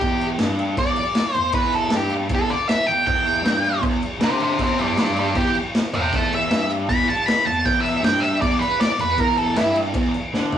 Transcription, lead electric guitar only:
0.00 0.27 G4 loud
0.79 1.35 D5 loud
1.35 1.52 C5 loud
1.54 1.73 B4 loud
1.75 1.96 A4 medium
1.96 2.13 G4 loud
2.35 2.51 A4 medium
2.50 2.68 D5 medium
2.68 2.87 E5 medium
2.87 3.06 G5 medium
3.07 3.81 G5 loud
4.24 4.41 G4 medium
4.24 4.42 E5 medium
4.42 4.60 G4 medium
4.42 4.61 E5 medium
4.63 4.80 G4 medium
4.63 4.81 E5 medium
4.80 4.98 B4 medium
4.80 4.98 D5 medium
4.99 5.17 B4 medium
4.99 5.18 D5 medium
5.19 5.36 B4 medium
5.19 5.37 D5 medium
5.37 5.55 G4 medium
5.94 6.13 E5 medium
5.94 6.15 G5 loud
6.15 6.33 E5 medium
6.15 6.33 A5 medium
6.35 6.71 E5 loud
6.89 7.08 B5 loud
7.08 7.27 A5 medium
7.26 7.45 B5 loud
7.45 7.65 A5 medium
7.65 7.84 G5 medium
7.81 8.02 E5 medium
8.05 8.23 G5 medium
8.20 8.40 E5 loud
8.41 8.60 D5 loud
8.59 8.79 B4 loud
8.80 8.99 D5 loud
9.01 9.20 B4 loud
9.20 9.37 A#4 medium
9.38 9.57 A4 loud
9.57 9.76 E4 loud

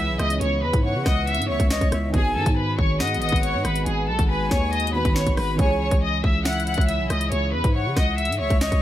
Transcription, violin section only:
0.00 0.15 E5 medium
0.00 0.16 E6 medium
0.20 0.37 D#5 medium
0.20 0.38 D#6 medium
0.41 0.59 C#5 medium
0.41 0.59 C#6 medium
0.63 0.80 B4 medium
0.63 0.81 B5 medium
0.84 1.02 C#5 medium
0.84 1.02 C#6 medium
1.06 1.24 D#5 medium
1.06 1.24 D#6 medium
1.27 1.45 E5 medium
1.27 1.45 E6 medium
1.49 1.67 C#5 medium
1.49 1.67 C#6 medium
1.70 1.88 C#5 medium
1.70 1.88 C#6 medium
2.14 2.31 G#4 medium
2.14 2.32 G#5 medium
2.35 2.53 A4 medium
2.35 2.53 A5 medium
2.57 2.74 B4 medium
2.57 2.75 B5 medium
2.78 2.96 C#5 medium
2.78 2.97 C#6 medium
3.00 3.18 D#5 medium
3.00 3.18 D#6 medium
3.22 3.39 D#5 medium
3.22 3.40 D#6 medium
3.43 3.61 C#5 medium
3.43 3.61 C#6 medium
3.65 3.82 B4 medium
3.65 3.83 B5 medium
3.86 4.04 G#4 medium
3.86 4.04 G#5 medium
4.08 4.26 A4 medium
4.08 4.26 A5 medium
4.30 4.47 B4 medium
4.30 4.48 B5 medium
4.51 4.69 C#5 medium
4.51 4.69 C#6 medium
4.72 4.90 D#5 medium
4.72 4.91 D#6 medium
4.94 5.12 B4 medium
4.94 5.12 B5 medium
5.16 5.33 C#5 medium
5.16 5.34 C#6 medium
5.37 5.55 B4 medium
5.37 5.55 B5 medium
5.59 5.77 C#5 loud
5.59 5.77 C#6 medium
5.80 5.98 C#5 loud
5.80 5.99 C#6 medium
6.02 6.20 D#5 medium
6.02 6.20 D#6 medium
6.24 6.41 E5 medium
6.24 6.42 E6 medium
6.45 6.63 F#5 medium
6.45 6.63 F#6 medium
6.67 6.85 F#5 medium
6.67 6.85 F#6 medium
6.88 7.06 E5 medium
6.88 7.07 E6 medium
7.10 7.28 D#5 medium
7.10 7.28 D#6 medium
7.32 7.49 C#5 medium
7.32 7.50 C#6 medium
7.53 7.71 B4 medium
7.53 7.71 B5 medium
7.75 7.92 C#5 medium
7.75 7.93 C#6 medium
7.97 8.14 D#5 medium
7.97 8.15 D#6 medium
8.18 8.35 E5 medium
8.18 8.36 E6 medium
8.40 8.57 C#5 medium
8.40 8.58 C#6 medium
8.61 8.79 C#5 medium
8.61 8.79 C#6 medium

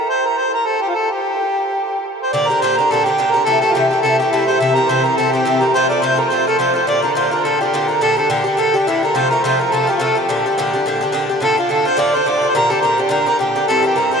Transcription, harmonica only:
0.09 0.27 C5 medium
0.25 0.39 A#4 medium
0.38 0.52 C5 medium
0.53 0.67 A#4 medium
0.66 0.83 A4 medium
0.81 0.90 G4 medium
0.89 0.96 F4 medium
0.95 1.12 A4 medium
1.10 2.07 G4 medium
2.22 2.34 C5 medium
2.32 2.50 D5 medium
2.48 2.63 A#4 medium
2.61 2.79 C5 medium
2.78 2.92 A#4 medium
2.90 3.05 A4 medium
3.04 3.33 G4 medium
3.31 3.44 A#4 medium
3.44 3.60 A4 medium
3.60 3.72 A4 medium
3.70 3.74 F4 medium
3.70 3.88 G4 medium
3.88 4.01 G4 medium
4.02 4.17 A4 medium
4.18 4.33 G4 medium
4.31 4.46 E4 medium
4.46 4.61 C5 medium
4.59 4.76 E5 medium
4.74 4.91 A#4 medium
4.89 5.05 C5 medium
5.04 5.15 A#4 medium
5.16 5.33 A4 medium
5.32 5.63 G4 medium
5.61 5.73 A#4 medium
5.74 5.88 C5 loud
5.89 6.04 D5 medium
6.02 6.20 C5 medium
6.18 6.32 A#4 medium
6.30 6.46 C5 medium
6.47 6.58 A4 medium
6.59 6.74 C5 medium
6.74 6.87 C5 medium
6.87 7.02 D5 medium
7.03 7.15 A#4 medium
7.15 7.32 C5 medium
7.31 7.45 A#4 medium
7.44 7.62 A4 medium
7.60 7.90 G4 medium
7.89 8.01 A#4 medium
8.02 8.16 A4 loud
8.17 8.31 A4 medium
8.30 8.46 G4 medium
8.46 8.60 G4 medium
8.59 8.78 A4 medium
8.77 8.88 G4 medium
8.87 9.03 E4 medium
9.03 9.17 A#4 medium
9.16 9.30 C5 medium
9.31 9.44 A#4 medium
9.43 9.61 C5 medium
9.59 9.74 A#4 medium
9.72 9.90 A4 medium
9.89 9.97 G4 medium
9.96 10.03 F4 medium
10.02 10.18 A4 medium
10.17 11.14 G4 medium
11.43 11.57 A4 loud
11.59 11.72 F4 medium
11.70 11.88 A4 medium
11.86 12.00 C5 medium
11.98 12.16 D5 medium
12.15 12.29 C5 medium
12.27 12.50 D5 medium
12.49 12.55 C5 medium
12.55 12.72 A#4 loud
12.70 12.81 A4 medium
12.80 13.00 A#4 medium
12.80 12.84 C5 medium
12.99 13.10 G4 medium
13.11 13.26 A#4 medium
13.27 13.38 A#4 loud
13.39 13.66 G4 medium
13.67 13.86 A4 medium
13.85 13.99 G4 medium
13.98 14.13 A#4 medium
14.13 14.20 C5 medium

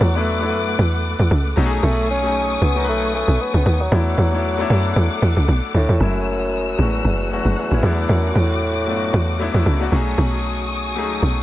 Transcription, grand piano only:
0.00 0.14 F#3 medium
0.00 0.15 B3 medium
0.00 0.16 D4 medium
0.00 0.17 E4 medium
0.00 0.43 A4 medium
0.14 0.35 F#3 medium
0.14 0.35 B3 medium
0.14 0.36 D4 medium
0.14 0.36 E4 medium
0.14 0.37 B4 medium
0.40 1.23 F#3 medium
0.40 1.24 B3 medium
0.40 1.24 D4 medium
0.40 1.25 E4 medium
0.40 0.48 A4 medium
0.50 1.28 B4 medium
1.56 2.09 F#3 loud
1.56 2.09 A3 medium
1.56 2.10 C#4 medium
1.56 2.10 D#4 medium
1.56 1.65 F#4 medium
1.66 2.14 G#4 loud
2.22 2.64 F#3 medium
2.22 2.64 A3 medium
2.22 2.65 C#4 medium
2.22 2.65 D#4 medium
2.22 2.66 G#4 medium
2.75 3.58 F#3 medium
2.75 3.59 A3 medium
2.75 3.59 C#4 medium
2.75 3.60 D#4 medium
2.75 2.83 A#4 medium
2.84 3.63 B4 medium
3.91 4.23 F#3 medium
3.91 4.24 A3 medium
3.91 4.24 B3 medium
3.91 4.25 D4 medium
3.91 4.25 E4 medium
4.31 4.52 F#3 medium
4.31 4.53 A3 medium
4.31 4.53 B3 medium
4.31 4.53 D4 medium
4.31 4.54 E4 medium
4.57 5.41 F#3 loud
4.57 5.41 A3 medium
4.57 5.42 B3 medium
4.57 5.42 D4 medium
4.57 5.43 E4 loud
5.99 6.64 F#3 medium
5.99 6.64 G#3 medium
5.99 6.65 A3 medium
5.99 6.65 C#4 medium
5.99 6.65 E4 medium
6.78 7.21 F#3 medium
6.78 7.22 G#3 medium
6.78 7.22 A3 medium
6.78 7.22 C#4 medium
6.78 7.23 F#4 medium
7.30 7.62 F#3 medium
7.30 7.63 G#3 medium
7.30 7.63 A3 medium
7.30 7.64 C#4 medium
7.30 7.64 F#4 medium
7.70 7.81 F#3 medium
7.70 7.81 G#3 medium
7.70 7.84 A3 medium
7.70 7.84 C#4 medium
7.70 7.84 E4 medium
7.82 8.67 F#3 medium
7.82 7.90 G#3 medium
7.82 8.68 B3 medium
7.82 8.68 D4 medium
7.82 8.68 E4 medium
7.89 8.70 A3 medium
8.86 9.30 F#3 medium
8.86 9.30 A3 medium
8.86 9.31 B3 medium
8.86 9.31 D4 medium
8.86 8.96 F4 medium
8.96 9.35 F#4 medium
9.39 9.71 F#3 medium
9.39 9.71 A3 medium
9.39 9.72 B3 medium
9.39 9.72 D4 medium
9.39 9.73 E4 loud
9.79 9.89 F#3 medium
9.79 9.90 A3 medium
9.79 9.92 B3 medium
9.79 9.93 D4 medium
9.79 9.93 F#4 loud
9.91 10.75 F#3 loud
9.91 10.76 A3 medium
9.91 10.76 C#4 medium
9.91 10.77 D#4 medium
9.91 10.77 G#4 loud
10.95 11.38 F#3 medium
10.95 11.39 A3 medium
10.95 11.39 C#4 medium
10.95 11.40 D#4 medium
10.95 11.40 G#4 medium

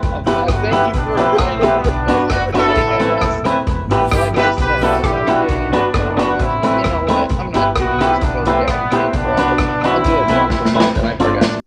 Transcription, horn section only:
0.50 0.82 B3 medium
0.50 0.82 F#4 medium
0.85 0.94 C4 medium
0.85 0.95 E4 medium
0.97 1.19 B3 medium
0.97 1.20 D4 medium
1.21 1.76 A3 medium
1.21 1.76 C4 medium
1.76 1.86 G3 medium
1.76 1.85 B3 medium
1.86 2.31 B3 medium
1.86 2.29 D4 medium
2.31 2.41 D4 medium
2.31 2.41 F#4 loud
2.56 3.42 E4 medium
2.56 3.42 A4 loud
4.13 4.24 E4 medium
4.13 4.23 G4 medium
4.37 4.47 G4 medium
4.37 4.47 B4 loud
4.60 4.81 G4 medium
4.60 4.81 B4 loud
4.82 5.03 F#4 medium
4.82 5.03 A4 medium
5.03 5.28 E4 medium
5.03 5.28 G4 loud
5.28 5.71 D4 medium
5.28 5.73 F#4 loud
5.72 6.18 B3 medium
5.72 6.18 D4 medium
6.20 6.39 D4 medium
6.20 6.39 F#4 medium
6.40 7.10 C4 medium
6.40 7.10 E4 medium
7.78 8.10 B3 medium
7.78 8.10 F#4 loud
8.11 8.23 C4 medium
8.11 8.22 E4 medium
8.22 8.47 B3 medium
8.22 8.46 D4 medium
8.48 8.69 A3 medium
8.48 8.69 C4 medium
8.69 8.93 G3 medium
8.69 8.93 B3 medium
8.93 9.14 A3 medium
8.93 9.14 C4 medium
9.14 9.84 B3 medium
9.14 9.84 D4 loud
9.85 10.75 C4 medium
9.85 10.75 E4 loud
11.43 11.60 A3 medium
11.43 11.60 D4 medium

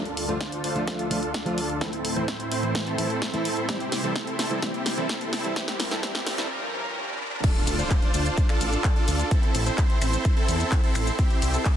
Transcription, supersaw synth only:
0.00 0.26 D4 medium
0.00 0.26 F4 medium
0.00 0.26 A4 medium
0.29 0.61 D4 medium
0.29 0.61 F4 medium
0.29 0.61 C5 medium
0.64 0.96 D4 medium
0.64 0.96 F4 medium
0.64 0.96 C5 medium
0.99 1.43 D4 medium
0.99 1.43 F4 medium
0.99 1.43 A4 loud
1.46 1.78 D4 medium
1.46 1.78 F4 medium
1.46 1.78 A4 medium
1.81 2.14 C4 medium
2.16 2.49 C4 medium
2.16 2.49 E4 medium
2.16 2.49 C5 medium
2.52 2.84 C4 medium
2.52 2.84 E4 medium
2.52 2.84 C5 medium
2.87 3.31 C4 loud
2.87 3.31 E4 medium
2.87 3.31 A4 loud
3.33 3.66 C4 medium
3.33 3.66 E4 medium
3.33 3.66 A4 medium
3.69 4.01 C4 medium
3.69 4.01 E4 medium
3.69 4.01 G4 medium
4.04 4.36 C4 medium
4.04 4.36 E4 medium
4.04 4.36 A4 medium
4.39 4.61 C4 medium
4.39 4.61 E4 medium
4.39 4.61 A4 medium
4.62 4.95 C4 medium
4.62 4.95 E4 medium
4.62 4.95 G4 medium
4.98 5.30 C4 medium
4.98 5.30 E4 medium
4.98 5.30 A4 medium
5.33 5.54 C4 medium
5.33 5.54 E4 medium
5.33 5.54 A4 medium
5.56 5.89 C4 medium
5.56 5.89 E4 medium
5.56 5.89 G4 medium
5.91 6.01 C4 medium
5.91 6.01 E4 medium
5.91 6.01 A4 medium
6.03 6.35 C4 medium
6.03 6.35 E4 medium
6.03 6.35 G4 medium
6.38 6.48 C4 medium
6.38 6.48 E4 medium
6.38 6.48 A4 loud
7.44 7.76 D4 medium
7.44 7.76 F4 medium
7.44 7.76 A4 medium
7.79 8.11 D4 medium
7.79 8.11 F4 medium
7.79 8.11 C5 loud
8.14 8.46 D4 medium
8.14 8.46 F4 medium
8.14 8.46 C5 medium
8.49 8.93 D4 medium
8.49 8.93 F4 medium
8.49 8.93 A4 loud
8.96 9.28 D4 medium
8.96 9.28 F4 medium
8.96 9.28 A4 medium
9.31 9.64 C4 medium
9.31 9.64 E4 medium
9.31 9.64 A4 medium
9.66 9.99 C4 medium
9.66 9.99 E4 medium
9.66 9.99 C5 medium
10.02 10.34 C4 medium
10.02 10.34 E4 medium
10.02 10.34 C5 medium
10.37 10.81 C4 medium
10.37 10.81 E4 medium
10.37 10.81 A4 loud
10.84 11.16 C4 medium
10.84 11.16 E4 medium
10.84 11.16 A4 medium
11.19 11.51 C4 medium
11.19 11.51 E4 medium
11.19 11.51 G4 medium
11.54 11.76 C4 medium
11.54 11.76 E4 medium
11.54 11.76 A4 loud

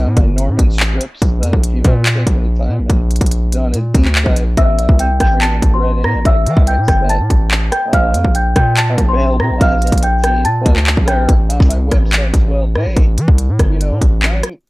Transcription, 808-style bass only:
0.06 0.16 A2 loud
0.17 0.50 G1 loud
0.48 0.58 A2 loud
0.59 0.99 A1 loud
1.22 1.44 A#1 loud
1.43 1.53 F2 medium
1.53 1.83 A#1 loud
1.85 2.25 A#2 loud
2.27 2.70 A#1 loud
2.69 2.81 A#2 loud
2.79 2.89 A#1 loud
2.90 3.20 A#1 loud
3.21 3.75 A#1 loud
3.73 3.93 A#2 loud
3.95 4.25 D2 loud
4.26 4.56 A#1 loud
4.57 4.80 A1 loud
4.78 4.88 A#1 loud
4.89 5.19 C2 loud
5.20 5.61 A1 loud
5.62 6.06 A1 loud
6.04 6.16 A2 loud
6.15 6.25 A1 loud
6.25 6.48 A1 loud
6.46 6.56 E3 medium
6.57 6.79 C2 loud
6.78 6.88 A2 loud
6.88 7.21 G1 loud
7.20 7.30 A2 loud
7.30 7.70 A1 loud
7.93 8.16 A#1 loud
8.14 8.24 F2 loud
8.25 8.55 A#1 loud
8.56 8.96 A#2 loud
8.98 9.41 A#1 loud
9.40 9.52 A#2 loud
9.51 9.60 A#1 loud
9.61 9.91 A#1 loud
9.92 10.46 A#1 loud
10.45 10.65 A#2 loud
10.66 10.96 D2 loud
10.97 11.27 A#1 loud
11.29 11.51 A1 loud
11.50 11.60 A#1 loud
11.60 11.90 C2 loud
11.92 12.32 A1 loud
12.34 12.77 A1 loud
12.76 12.88 A2 loud
12.86 12.96 A1 loud
12.97 13.19 A1 loud
13.18 13.28 E3 loud
13.28 13.51 C2 loud
13.49 13.59 A2 loud
13.59 13.92 G1 loud
13.91 14.01 A2 loud
14.02 14.42 A1 loud

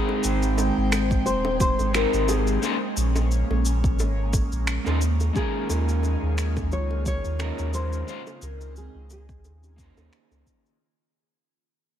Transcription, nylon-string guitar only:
0.00 1.23 G#4 medium
1.26 1.58 C5 loud
1.61 1.92 C5 loud
1.95 2.30 A#4 loud
2.29 2.93 G#4 medium
5.36 6.68 G#4 medium
6.73 7.06 C#5 loud
7.08 7.71 C#5 loud
7.74 8.43 C5 loud
8.43 8.77 A#4 medium
8.78 9.09 G#4 medium
9.13 9.76 G#4 medium

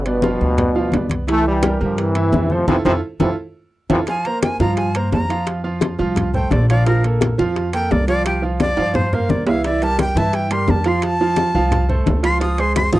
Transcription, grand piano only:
0.06 0.20 B3 medium
0.06 0.20 B4 medium
0.06 0.21 D5 medium
0.23 0.52 F3 medium
0.23 0.52 F4 medium
0.23 0.52 F5 medium
0.57 0.72 B3 medium
0.57 0.72 B4 medium
0.57 0.72 D5 medium
0.75 0.90 F3 medium
0.75 0.90 F4 medium
0.75 0.90 F5 medium
0.93 1.22 B3 medium
0.93 1.22 B4 medium
0.93 1.22 D5 medium
1.27 1.56 E3 medium
1.27 1.57 E4 medium
1.27 1.57 E5 medium
1.63 1.77 G3 medium
1.63 1.77 G4 medium
1.63 1.77 A#4 medium
1.81 2.09 G3 medium
1.81 2.09 G4 medium
1.81 2.09 A#4 medium
2.15 2.30 E3 medium
2.15 2.30 E4 medium
2.15 2.30 E5 medium
2.33 2.48 E3 medium
2.33 2.48 E4 medium
2.33 2.48 E5 medium
2.51 2.65 A3 medium
2.51 2.65 A4 medium
2.51 2.65 C5 medium
2.69 2.80 E4 loud
2.69 2.80 F4 medium
2.69 2.80 A4 loud
2.86 2.97 E4 loud
2.86 2.97 F4 loud
2.86 2.97 A4 loud
3.20 3.32 E4 loud
3.20 3.32 F4 loud
3.20 3.31 A4 medium
3.90 4.01 E4 medium
3.90 4.01 F4 medium
3.90 4.01 A4 medium
4.08 4.22 F3 medium
4.08 4.22 F4 medium
4.08 4.23 F5 medium
4.26 4.55 A#3 medium
4.26 4.55 A#4 medium
4.26 4.55 C5 medium
4.60 4.89 F3 medium
4.60 4.89 F4 medium
4.60 4.89 F5 loud
4.95 5.24 A#3 medium
4.95 5.24 A#4 medium
4.95 5.24 C5 medium
5.29 5.58 F3 medium
5.29 5.59 F4 medium
5.29 5.59 F5 medium
5.64 5.93 F3 medium
5.64 5.93 F4 medium
5.64 5.93 F5 medium
5.99 6.28 F3 medium
5.99 6.28 F4 loud
5.99 6.28 F5 medium
6.34 6.63 A3 medium
6.34 6.63 A4 medium
6.34 6.63 C5 medium
6.70 6.84 F3 medium
6.70 6.84 F4 medium
6.70 6.85 F5 medium
6.87 7.01 F3 medium
6.87 7.01 F4 medium
6.87 7.01 F5 medium
7.04 7.33 A#3 medium
7.04 7.33 A4 medium
7.04 7.33 A#4 medium
7.38 7.67 F3 medium
7.38 7.67 F4 medium
7.38 7.67 F5 loud
7.73 8.02 A#3 medium
7.73 8.02 A4 medium
7.73 8.02 A#4 medium
8.08 8.36 F3 medium
8.08 8.37 F4 medium
8.08 8.37 F5 medium
8.42 8.71 F3 medium
8.42 8.71 F4 medium
8.42 8.72 F5 medium
8.78 9.06 F3 medium
8.78 9.06 F4 medium
8.78 9.06 F5 medium
9.13 9.41 A#3 medium
9.13 9.41 A#4 medium
9.13 9.41 C5 medium
9.48 9.62 E3 medium
9.48 9.62 E4 medium
9.48 9.62 E5 medium
9.66 9.79 E3 medium
9.66 9.80 E4 medium
9.66 9.80 E5 medium
9.82 10.10 G3 medium
9.82 10.11 G4 medium
9.82 10.11 A#4 medium
10.16 10.45 E3 loud
10.16 10.45 E4 medium
10.16 10.45 E5 medium
10.51 10.79 G3 medium
10.51 10.80 G4 medium
10.51 10.80 A#4 medium
10.86 11.14 F3 loud
10.86 11.14 F4 medium
10.86 11.14 F5 loud
11.21 11.49 F3 loud
11.21 11.49 F4 medium
11.21 11.49 F5 medium
11.55 11.83 F3 loud
11.55 11.84 F4 loud
11.55 11.84 F5 medium
11.89 12.17 A3 medium
11.89 12.18 A4 medium
11.89 12.18 C5 medium
12.23 12.38 F3 medium
12.23 12.38 F4 loud
12.23 12.38 F5 medium
12.40 12.55 F3 medium
12.40 12.55 F4 medium
12.40 12.55 F5 medium
12.58 12.87 G#3 medium
12.58 12.87 G#4 medium
12.58 12.87 C5 medium
12.93 12.99 F3 loud
12.93 12.99 F4 loud
12.93 12.99 F5 medium

